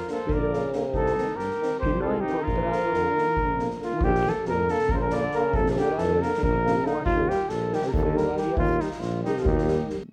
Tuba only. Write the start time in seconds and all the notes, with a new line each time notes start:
0.29 A#1
0.93 C2
1.38 G2
1.82 C2
2.47 A#1
2.92 F2
3.36 A#1
4.01 A#1
4.46 F2
4.91 A#1
5.54 A#1
5.98 F2
6.42 A#1
7.05 D#2
7.50 A#1
7.93 D#2
8.57 D#2
9.00 A#1
9.44 D#2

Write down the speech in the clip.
pero mm, que no ha encontrado un, equipo, no ha logrado el técnico uruguayo Alfredo Arias, eh,